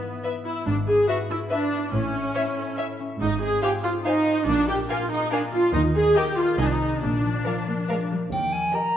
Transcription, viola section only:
0.00 0.24 B3 medium
0.45 0.64 E4 medium
0.66 0.74 D4 medium
0.87 1.08 G#4 medium
1.08 1.16 F#4 medium
1.30 1.38 E4 medium
1.51 1.92 D4 medium
1.94 2.76 C#4 medium
3.20 3.40 D#4 medium
3.41 3.62 G#4 medium
3.62 3.70 G4 medium
3.83 3.91 F4 medium
4.04 4.46 D#4 medium
4.47 4.67 D4 medium
4.68 4.76 G4 medium
4.89 5.10 F4 medium
5.11 5.31 D#4 medium
5.32 5.40 D4 medium
5.53 5.73 F4 medium
5.74 5.82 D#4 medium
5.95 6.16 G#4 medium
6.16 6.38 G4 medium
6.38 6.60 F4 medium
6.59 6.66 D#4 medium
6.66 6.73 D4 medium
6.74 7.03 D#4 medium
7.03 8.09 D4 medium
8.75 8.96 G4 soft

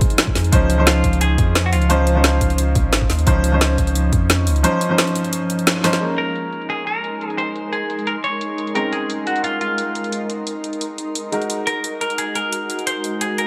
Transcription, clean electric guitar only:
0.87 1.21 F4 loud
1.21 1.66 G#4 loud
1.66 1.72 F#4 medium
1.73 5.63 F4 medium
6.18 6.69 A#4 medium
6.70 6.86 G#4 medium
6.87 7.38 A#4 medium
7.38 7.70 C5 loud
7.72 8.08 G#4 loud
8.07 8.12 A#4 loud
8.24 8.75 C#5 loud
8.75 8.93 A#4 loud
8.93 9.25 G#4 loud
9.27 9.44 F#4 medium
9.44 9.60 F4 medium
9.61 10.26 F4 medium
11.67 12.00 A#4 loud
12.01 12.19 A#4 medium
12.18 12.36 G#4 loud
12.36 12.86 A#4 loud
12.87 13.22 C5 loud
13.21 13.39 G#4 medium
13.38 13.46 A#4 medium

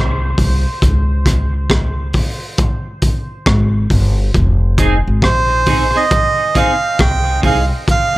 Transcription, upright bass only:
0.00 0.35 C2 medium
0.39 0.63 C2 loud
0.83 2.10 C#2 loud
3.47 3.87 G#1 loud
3.91 4.32 G1 loud
4.35 5.02 F1 loud
5.07 5.22 G#1 loud
5.23 5.90 A#1 medium
7.00 7.40 C2 medium
7.44 7.69 C2 loud

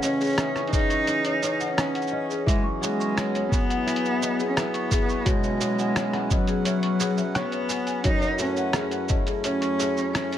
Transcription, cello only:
0.02 0.68 C#4 loud
0.71 1.73 D#4 loud
1.77 2.43 C#4 medium
2.48 2.63 G#3 loud
2.82 3.48 G#3 medium
3.52 4.45 B3 loud
4.49 4.58 C#4 medium
4.56 5.28 B3 medium
5.27 6.33 G#3 loud
6.31 7.38 F#3 loud
7.36 8.06 B3 medium
8.07 8.39 D#4 loud
8.41 9.06 C#4 medium
9.47 10.12 C#4 medium
10.15 10.37 C#4 loud

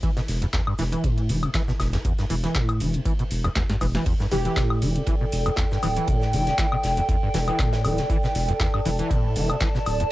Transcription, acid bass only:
0.03 0.11 E3 medium
0.17 0.21 B2 medium
0.42 0.46 E2 loud
0.53 0.61 E2 medium
0.67 0.73 G2 medium
0.79 0.83 E3 loud
0.92 1.05 E3 medium
1.04 1.31 A2 loud
1.29 1.44 E3 medium
1.43 1.49 B2 medium
1.54 1.62 E3 medium
1.68 1.72 B2 medium
1.93 1.97 E2 loud
2.05 2.12 E2 medium
2.18 2.25 G2 medium
2.30 2.34 E3 loud
2.44 2.57 E3 medium
2.55 2.82 A2 loud
2.80 2.96 E3 medium
2.94 3.00 B2 medium
3.06 3.13 E3 medium
3.19 3.23 B2 medium
3.44 3.48 E2 loud
3.56 3.64 E2 medium
3.70 3.76 G2 medium
3.81 3.86 E3 loud
3.95 4.04 E3 medium
4.06 4.14 E2 medium
4.20 4.26 G2 medium
4.32 4.36 E3 loud
4.45 4.58 E3 medium
4.57 4.84 A2 loud
4.82 4.97 E3 medium
4.96 5.02 B2 medium
5.07 5.15 E3 medium
5.21 5.25 B2 medium
5.46 5.50 E2 loud
5.58 5.65 E2 medium
5.71 5.78 G2 medium
5.83 5.87 E3 loud
5.97 6.10 E3 medium
6.08 6.35 A2 loud
6.33 6.48 E3 medium
6.47 6.53 B2 medium
6.59 6.66 E3 medium
6.72 6.76 B2 medium
6.97 7.01 E2 loud
7.09 7.16 E2 medium
7.23 7.29 G2 medium
7.34 7.39 E3 loud
7.48 7.61 E3 medium
7.59 7.86 A2 loud
7.85 8.00 E3 medium
7.98 8.05 B2 medium
8.10 8.17 E3 medium
8.23 8.27 B2 medium
8.49 8.52 E2 loud
8.60 8.68 E2 medium
8.74 8.80 G2 medium
8.85 8.90 E3 loud
8.99 9.12 E3 medium
9.11 9.37 A2 loud
9.36 9.51 E3 medium
9.49 9.56 B2 medium
9.61 9.69 E3 medium
9.75 9.78 B2 medium
10.00 10.04 E2 loud

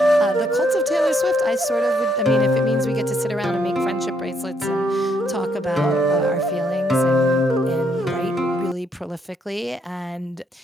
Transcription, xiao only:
0.00 0.30 D5 loud
0.34 0.47 A#4 medium
0.48 0.89 C5 loud
0.87 1.09 D5 loud
1.08 1.59 C5 medium
1.60 1.66 F5 medium
1.65 2.27 D5 loud
2.26 2.79 C5 medium
2.79 2.86 C5 medium
2.84 3.45 A#4 medium
3.44 4.31 F4 medium
4.61 5.22 G4 medium
5.20 5.27 A#4 medium
5.26 5.35 C5 medium
5.34 5.62 A#4 medium
5.63 5.80 C5 medium
5.78 5.86 D5 medium
5.84 5.93 F5 medium
5.92 6.21 D5 medium
6.21 6.34 C5 medium
6.36 6.44 D5 medium
6.43 6.51 F5 medium
6.49 6.95 D5 medium
6.93 7.52 C5 loud
7.50 7.58 A#4 medium
7.57 7.65 G4 medium
7.64 8.08 A#4 medium
8.07 8.72 F4 medium

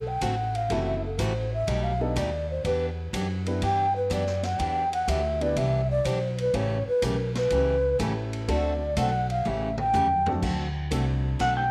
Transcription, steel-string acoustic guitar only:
0.21 0.34 D3 medium
0.21 0.34 A3 medium
0.21 0.34 C4 medium
0.21 0.34 F#4 medium
0.21 0.34 A4 medium
0.71 0.94 C3 medium
0.71 0.94 E3 medium
0.71 0.94 A3 medium
0.71 0.94 E4 medium
0.71 0.94 F#4 medium
1.19 1.31 C3 medium
1.19 1.32 E3 medium
1.19 1.32 A3 medium
1.19 1.32 E4 medium
1.19 1.32 F#4 medium
1.67 1.91 B2 medium
1.67 1.91 G3 medium
1.67 1.91 A3 medium
1.67 1.91 D#4 medium
1.67 1.91 G4 medium
2.16 2.28 B2 medium
2.16 2.28 G3 medium
2.16 2.29 A3 medium
2.16 2.29 D#4 medium
2.16 2.29 G4 medium
2.65 2.88 E3 medium
2.65 2.88 B3 medium
2.65 2.89 D4 medium
2.65 2.89 G4 medium
3.13 3.26 E3 medium
3.13 3.26 B3 medium
3.13 3.26 D4 medium
3.13 3.26 G4 medium
3.62 3.86 E3 medium
3.62 3.86 B3 medium
3.62 3.86 D4 medium
3.62 3.86 G4 medium
4.10 4.23 E3 medium
4.10 4.23 B3 medium
4.10 4.23 D4 medium
4.10 4.23 G4 medium
4.59 4.82 E3 medium
4.59 4.83 B3 medium
4.59 4.83 D4 medium
4.59 4.83 G4 medium
5.08 5.20 E3 medium
5.08 5.20 B3 medium
5.08 5.21 D4 medium
5.08 5.21 G4 medium
5.56 5.80 E3 medium
5.56 5.80 B3 medium
5.56 5.80 D4 medium
5.56 5.81 G4 medium
6.05 6.17 E3 medium
6.05 6.18 B3 medium
6.05 6.18 D4 medium
6.05 6.18 G4 medium
6.54 6.77 C#3 medium
6.54 6.77 E3 medium
6.54 6.78 A3 medium
6.54 6.78 C#4 medium
6.54 6.78 G4 medium
7.02 7.15 C#3 medium
7.02 7.15 E3 medium
7.02 7.15 A3 medium
7.02 7.15 C#4 medium
7.02 7.15 G4 medium
7.51 7.75 C#3 medium
7.51 7.75 E3 medium
7.51 7.75 A3 medium
7.51 7.75 C#4 medium
7.51 7.75 G4 medium
7.99 8.12 C#3 medium
7.99 8.12 E3 medium
7.99 8.12 A3 medium
7.99 8.12 C#4 medium
7.99 8.12 G4 medium
8.48 8.72 D3 medium
8.48 8.72 A3 medium
8.48 8.72 C4 medium
8.48 8.72 F#4 medium
8.48 8.72 A4 medium
8.97 9.09 D3 medium
8.97 9.09 A3 medium
8.97 9.10 C4 medium
8.97 9.10 F#4 medium
8.97 9.10 A4 medium
9.45 9.69 C#3 medium
9.45 9.69 E3 medium
9.45 9.69 A3 medium
9.45 9.69 C#4 medium
9.45 9.69 G4 medium
9.93 10.06 C#3 medium
9.93 10.06 E3 medium
9.93 10.06 A3 medium
9.93 10.07 C#4 medium
9.93 10.07 G4 medium
10.42 10.66 D3 medium
10.42 10.66 A3 medium
10.42 10.66 C4 medium
10.42 10.66 F#4 medium
10.42 10.66 A4 medium
10.91 11.03 D3 medium
10.91 11.04 A3 medium
10.91 11.04 C4 medium
10.91 11.04 F#4 medium
10.91 11.04 A4 medium
11.39 11.63 D3 medium
11.39 11.63 A3 medium
11.39 11.63 C4 medium
11.39 11.63 F#4 medium
11.39 11.63 A4 medium

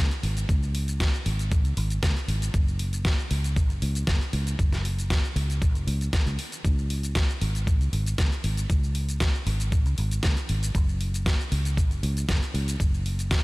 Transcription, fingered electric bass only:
0.23 0.44 G#1 medium
0.49 1.10 C#2 loud
1.26 1.65 G#1 loud
1.65 1.75 C#2 loud
1.77 1.98 G#1 medium
2.03 2.14 C#2 medium
2.28 2.49 G#1 medium
2.54 3.15 F#1 medium
3.31 3.70 C#2 loud
3.70 3.80 F#1 loud
3.82 4.03 C#2 medium
4.08 4.19 F#1 medium
4.33 4.54 C#2 medium
4.59 5.20 F#1 loud
5.36 5.75 C#2 loud
5.75 5.85 F#1 loud
5.87 6.08 C#2 medium
6.26 6.36 C#2 medium
6.65 7.25 C#2 medium
7.42 7.81 G#1 loud
7.81 7.90 C#2 loud
7.93 8.13 G#1 medium
8.18 8.29 C#2 medium
8.44 8.65 G#1 medium
8.70 9.30 C#2 medium
9.46 9.86 G#1 loud
9.86 9.96 C#2 loud
9.98 10.19 G#1 medium
10.23 10.34 C#2 medium
10.49 10.70 G#1 medium
10.75 11.35 F#1 loud
11.52 11.91 C#2 loud
11.91 12.00 F#1 loud
12.03 12.24 C#2 medium
12.29 12.39 F#1 medium
12.54 12.75 C#2 medium
12.80 13.40 F#1 loud

